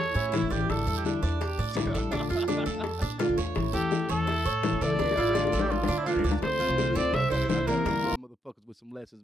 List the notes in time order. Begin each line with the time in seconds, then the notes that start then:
Already playing: E2 A4 C#5
0.15 A2 C#4 E4, high bongo
0.32 E3 A3 C#4 E4, high bongo, low bongo, short guiro
0.42 A1
0.50 A1 A3 C#4 E4 G4 D5, high bongo, short guiro
0.69 A1 D3 G3 D4 E4 A4, high bongo, long guiro
0.86 E2 G3 D4 E4 A4
0.97 G4
1.04 D3 G3 D4 E4, high bongo, short guiro
1.22 E2 G3 D4 E4 D5, short guiro
1.40 G4, muted steel-string acoustic guitar stroke, high bongo, long guiro
1.58 A2 D5
1.75 D3 G3 D4 E4, high bongo, low bongo, short guiro
1.85 A1
1.94 A1 G3 D4 E4 A4, short guiro
2.12 A#1 D3 A3 D4 F4, high bongo, long guiro
2.30 F2 A3 D4 F4, high bongo
2.48 D3 A3 D4 F4, high bongo, short guiro
2.65 F2 A3 D4 F4 A4, short guiro
2.84 muted steel-string acoustic guitar stroke, high bongo, long guiro
3.02 A#2 D4, high bongo
3.19 D3 A3 D4 F4, high bongo, low bongo, short guiro
3.29 A#1
3.38 E2 A3 D4 F4 C#5, high bongo, short guiro
3.55 A1 E3 A3 C#4 E4, high bongo, long guiro
3.73 E2 A3 C#4 E4 G4 A4
3.91 E3 A3 C#4 E4, high bongo, short guiro
4.09 E2 A3 C#4 A4 C#5, short guiro
4.26 E4, muted steel-string acoustic guitar stroke, high bongo, long guiro
4.45 A2 C#5
4.63 E3 A3 C#4 E4, high bongo, low bongo, short guiro
4.72 A1
4.81 C#2 A3 C#4 A4 D5, short guiro
4.99 D2 D3 A3 D4 F4, high bongo, long guiro
5.11 high bongo
5.17 A1 A3 D4 E4 F4
5.35 D3 A3 D4 F4, high bongo, short guiro
5.47 high bongo
5.52 A1 A3 F4 A4, short guiro
5.59 G4, low bongo
5.70 F4, muted steel-string acoustic guitar stroke, low bongo, long guiro
5.83 low bongo
5.88 D3 D4
5.98 E4
6.06 D3 A3 D4 F4, short guiro
6.15 D2, low bongo
6.24 D2 A3 D4 F4 D5, short guiro
6.31 low bongo
6.41 D2 D3 A3 C4 F4 C5, high bongo, long guiro
6.59 A3 C4 F4
6.68 C2
6.77 D3 A3 C4 F4, high bongo, short guiro
6.95 D2 A3 C4 F4 D5, high bongo, short guiro
7.13 C2 E5, muted steel-string acoustic guitar stroke, high bongo, long guiro
7.31 C2 E4 C5, high bongo
7.48 C2 C3 E3 A#3 C4 E4 C5, high bongo, low bongo, short guiro
7.67 A#3 C4 E4 A#4, high bongo, short guiro
7.85 E2 D3 G3 A#3 D4 E4, high bongo, long guiro
8.03 G3 D4 E4 F4
8.12 D2